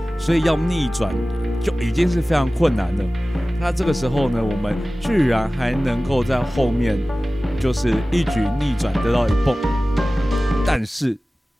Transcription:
0.00 1.07 G1 medium
0.00 9.29 F3 medium
0.00 1.06 A#3 medium
0.00 1.07 D4 medium
0.00 9.30 F4 medium
0.00 1.08 G4 medium
0.00 2.67 A4 medium
0.08 ride medium
0.28 snare soft
0.42 3.56 G4 medium
0.42 ride medium
1.08 3.81 A#1 medium
1.08 3.79 A#3 medium
1.08 3.79 D4 medium
1.08 3.80 F4 medium
1.08 ride medium
1.13 3.81 A#4 medium
1.44 ride medium
1.78 ride medium
1.99 snare soft
2.13 ride medium
2.47 ride medium
2.67 snare soft
2.81 ride medium
3.00 ride soft
3.15 ride medium
3.35 snare soft
3.49 ride medium
3.68 ride soft
3.82 6.53 D#1 medium
3.82 6.53 F#3 medium
3.82 6.52 D#4 medium
3.82 6.52 F4 medium
3.82 ride medium
3.82 tabla na medium
3.86 6.54 A#4 medium
4.03 tabla na soft
4.17 snare soft
4.17 ride medium
4.36 tabla na medium
4.51 ride medium
4.51 tabla na medium
4.71 snare soft
4.71 tabla na soft
4.85 open hi-hat medium
5.05 snare soft
5.05 tabla na medium
5.19 ride medium
5.19 tabla na medium
5.38 ride soft
5.38 tabla na soft
5.53 ride medium
5.73 snare soft
5.73 tabla na medium
5.87 ride medium
5.87 tabla na medium
6.07 tabla na soft
6.07 tabla ge medium
6.21 ride medium
6.21 tabla ge medium
6.41 snare soft
6.41 tabla na medium
6.55 9.26 G#1 medium
6.55 9.25 C4 medium
6.55 9.25 D#4 medium
6.55 9.26 G#4 medium
6.55 ride medium
6.55 tabla na medium
6.59 9.27 A#4 medium
6.75 tabla na soft
6.89 ride medium
7.09 tabla na medium
7.24 ride medium
7.24 tabla na medium
7.42 snare soft
7.42 tabla na soft
7.58 ride medium
7.58 tabla ge medium
7.77 tabla na medium
7.92 snare medium
7.92 ride medium
7.92 tabla na medium
8.10 snare soft
8.10 tabla na soft
8.26 10.50 F5 medium
8.26 snare loud
8.26 ride medium
8.45 ride soft
8.45 tabla na medium
8.60 ride medium
8.60 tabla na medium
8.81 snare soft
8.81 tabla na soft
8.94 9.30 D5 medium
8.94 snare loud
8.94 ride medium
9.14 snare soft
9.14 tabla na medium
9.28 9.46 G1 loud
9.28 10.27 A#3 medium
9.28 10.28 D4 medium
9.28 10.29 G4 medium
9.28 10.29 A#4 loud
9.28 10.31 D5 loud
9.28 kick loud
9.28 ride medium
9.63 10.76 G1 loud
9.63 9.72 A#4 medium
9.63 snare medium
9.63 ride medium
9.97 10.76 C5 medium
9.97 snare loud
9.97 ride medium
9.97 tabla na medium
10.17 snare medium
10.31 10.52 A#3 medium
10.31 10.52 D4 medium
10.31 10.52 G4 medium
10.31 10.53 A4 medium
10.31 10.76 D5 loud
10.31 open hi-hat medium
10.51 snare soft
10.65 ride medium

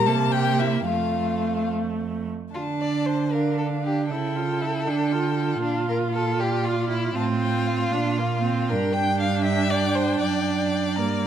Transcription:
0.06 0.88 C3 medium
0.06 0.88 A#3 medium
0.06 0.14 A4 medium
0.06 0.34 A5 medium
0.32 0.62 G4 medium
0.32 0.61 G5 medium
0.59 0.88 E4 medium
0.59 0.85 E5 medium
0.86 2.30 F2 soft
0.86 2.30 A3 medium
0.86 1.70 F4 soft
0.86 1.69 F5 medium
2.52 4.12 D3 soft
2.52 3.28 D4 soft
2.52 2.62 F4 soft
2.52 3.35 A5 soft
2.81 3.07 D5 medium
3.06 3.33 C5 medium
3.32 4.12 D4 soft
3.32 3.58 A#4 medium
3.32 4.10 F5 soft
3.58 3.66 A4 medium
3.84 4.09 G4 medium
4.10 4.89 C#3 soft
4.10 4.37 E4 soft
4.10 5.61 A4 medium
4.10 5.61 G5 soft
4.36 4.63 F4 soft
4.62 4.89 E4 soft
4.87 5.64 D3 soft
4.87 5.13 D4 soft
5.12 5.37 F4 soft
5.38 7.13 F4 medium
5.62 7.14 A#2 soft
5.62 5.88 D4 medium
5.62 6.42 F5 soft
5.89 5.97 A#4 medium
6.13 6.42 A4 medium
6.40 6.66 G4 medium
6.40 7.15 D5 soft
6.65 6.89 F4 medium
6.89 7.16 E4 medium
7.15 7.92 A2 medium
7.15 7.94 C4 medium
7.15 8.71 F4 medium
7.15 7.24 A5 soft
7.42 7.69 G5 medium
7.67 7.91 F5 medium
7.91 8.72 A#2 medium
7.91 8.19 D4 medium
7.91 8.69 F5 soft
8.18 8.42 A#3 medium
8.43 8.71 C4 medium
8.68 10.21 G2 medium
8.68 11.00 D4 medium
8.68 8.95 A#4 medium
8.68 10.98 G5 medium
8.93 9.19 G5 medium
9.19 9.44 F5 medium
9.44 9.71 E5 medium
9.70 9.97 D5 medium
9.95 10.20 C5 medium
10.21 10.99 F#2 medium
10.21 11.26 D5 medium
10.97 11.26 G2 soft
10.97 11.26 A#3 soft
10.97 11.26 A#5 soft

